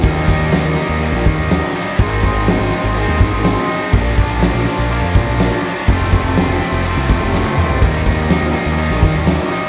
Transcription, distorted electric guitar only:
0.02 0.49 D#3 medium
0.02 0.28 G3 loud
0.02 0.27 A#3 loud
0.02 0.26 D#4 loud
0.27 0.50 G3 medium
0.27 0.51 A#3 medium
0.27 0.53 D#4 medium
0.50 0.98 D#3 medium
0.50 0.76 G3 medium
0.50 0.75 A#3 medium
0.50 0.74 D#4 medium
0.74 1.00 G3 medium
0.74 1.01 A#3 medium
0.74 1.02 D#4 medium
0.99 1.49 D#3 medium
0.99 1.27 G3 loud
0.99 1.26 A#3 loud
0.99 1.24 D#4 medium
1.25 1.76 G3 medium
1.25 1.74 A#3 medium
1.25 1.73 D#4 medium
1.74 1.98 G3 medium
1.74 1.98 A#3 medium
1.74 1.97 D#4 medium
1.98 2.47 G#2 medium
1.98 2.45 D#3 medium
1.98 2.25 G#3 medium
1.98 2.23 C4 medium
1.98 2.22 D#4 loud
2.23 2.47 G#3 medium
2.23 2.48 C4 medium
2.23 2.49 D#4 medium
2.47 2.95 D#3 medium
2.47 2.73 G#3 medium
2.47 2.71 C4 medium
2.47 2.69 D#4 medium
2.71 2.95 G#3 medium
2.71 2.96 C4 medium
2.71 2.96 D#4 medium
2.95 3.44 G#2 loud
2.95 3.45 D#3 loud
2.95 3.21 G#3 loud
2.95 3.20 C4 loud
2.95 3.18 D#4 loud
3.19 3.70 G#3 medium
3.19 3.68 C4 medium
3.19 3.67 D#4 medium
3.68 3.93 G#3 medium
3.68 3.92 C4 medium
3.68 3.91 D#4 medium
3.92 4.40 A#2 loud
3.92 4.20 F3 loud
3.92 4.18 A#3 medium
3.92 4.15 D4 loud
4.17 4.42 F3 medium
4.17 4.42 A#3 medium
4.17 4.43 D4 medium
4.41 4.88 A#2 medium
4.41 4.68 F3 medium
4.41 4.66 A#3 medium
4.41 4.65 D4 medium
4.66 4.89 F3 medium
4.66 4.90 A#3 medium
4.66 4.91 D4 medium
4.89 5.39 A#2 medium
4.89 5.16 F3 loud
4.89 5.15 A#3 loud
4.89 5.13 D4 loud
5.14 5.65 F3 medium
5.14 5.64 A#3 medium
5.14 5.62 D4 medium
5.63 5.88 F3 medium
5.63 5.87 A#3 medium
5.63 5.86 D4 medium
5.87 6.36 F2 medium
5.87 6.34 C3 medium
5.87 6.13 F3 medium
5.87 6.11 A3 loud
5.87 6.11 C4 medium
6.11 6.35 F3 medium
6.11 6.37 A3 medium
6.11 6.38 C4 medium
6.35 6.83 C3 medium
6.35 6.61 F3 medium
6.35 6.59 A3 medium
6.35 6.59 C4 medium
6.59 6.84 F3 medium
6.59 6.84 A3 medium
6.59 6.86 C4 medium
6.83 7.32 F2 medium
6.83 7.33 C3 medium
6.83 7.09 F3 loud
6.83 7.07 A3 loud
6.83 7.06 C4 loud
7.07 7.58 F3 medium
7.07 7.57 A3 medium
7.07 7.56 C4 medium
7.56 7.81 F3 medium
7.56 7.80 A3 medium
7.56 7.83 C4 medium
7.80 8.28 D#3 medium
7.80 8.06 G3 medium
7.80 8.05 A#3 loud
7.80 8.04 D#4 medium
8.04 8.29 G3 medium
8.04 8.30 A#3 medium
8.04 8.32 D#4 medium
8.29 8.75 D#3 medium
8.29 8.54 G3 medium
8.29 8.53 A#3 medium
8.29 8.52 D#4 medium
8.52 8.76 G3 medium
8.52 8.77 A#3 medium
8.52 8.78 D#4 medium
8.76 9.25 D#3 loud
8.76 9.03 G3 loud
8.76 9.01 A#3 loud
8.76 9.00 D#4 loud
9.01 9.52 G3 medium
9.01 9.50 A#3 medium
9.01 9.48 D#4 medium
9.50 9.69 G3 medium
9.50 9.69 A#3 medium
9.50 9.69 D#4 medium

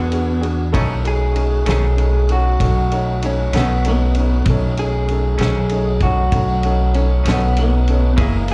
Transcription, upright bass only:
0.00 0.71 E2 medium
0.75 1.64 B1 medium
1.67 2.57 B1 medium
2.61 3.50 B1 medium
3.53 4.43 B1 medium
4.46 5.36 B1 medium
5.40 6.29 B1 medium
6.32 7.22 B1 medium
7.25 8.15 B1 medium
8.18 8.54 F#1 medium

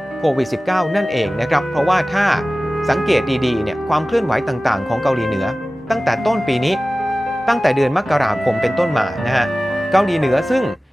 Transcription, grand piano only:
0.00 1.21 C2 medium
0.00 1.27 D#3 soft
0.00 1.27 G3 medium
0.00 0.30 G4 medium
0.11 0.57 D#4 medium
0.40 0.86 G4 soft
0.67 1.13 D#4 soft
0.95 1.24 G4 soft
1.24 2.31 D2 medium
1.51 1.96 F3 medium
1.78 2.23 G3 medium
2.07 2.35 G4 medium
2.33 5.85 D#1 medium
2.33 5.85 D#2 medium
2.63 3.07 D#3 soft
2.91 3.35 C4 soft
3.17 3.63 G4 medium
3.45 3.93 D#4 medium
3.75 4.24 G4 medium
4.04 4.55 C4 soft
4.36 4.85 G4 soft
4.67 5.16 C4 medium
4.98 5.48 D#3 medium
5.28 5.77 C3 soft
5.60 5.90 D#3 soft
5.87 8.02 F1 medium
5.87 8.03 F2 medium
6.18 6.61 G#3 medium
6.44 6.88 C4 medium
6.72 7.15 C5 medium
6.99 7.42 G#4 medium
7.26 7.69 C5 medium
7.52 7.96 G#4 medium
7.79 8.07 C5 medium
8.06 9.13 G2 medium
8.36 8.80 G3 medium
8.61 9.06 C4 medium
8.90 9.17 A#4 medium
9.16 10.76 G#1 medium
9.16 10.76 G#2 medium
9.44 9.85 F3 medium
9.70 10.11 C4 medium
9.93 10.38 G#4 medium
10.22 10.67 F4 medium
10.51 10.76 C5 medium

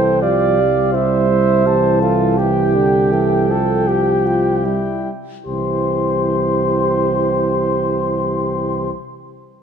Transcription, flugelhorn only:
0.00 0.18 C5 medium
0.22 0.92 D5 medium
0.93 1.99 C5 medium
2.01 2.39 F4 medium
2.38 3.53 G4 medium
3.51 3.89 A4 medium
3.87 5.06 G4 medium
5.46 8.90 C5 soft

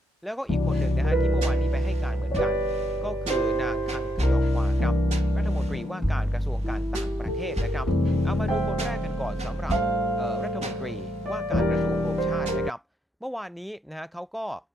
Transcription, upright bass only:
0.49 2.30 C2 medium
2.34 4.15 G1 medium
4.18 5.67 C2 medium
5.71 muted upright bass stroke soft
6.02 7.21 G1 medium
7.26 7.54 A#1 soft
7.56 7.84 G1 soft
7.87 9.66 F1 medium
9.69 11.49 A1 medium
11.54 12.70 E1 medium

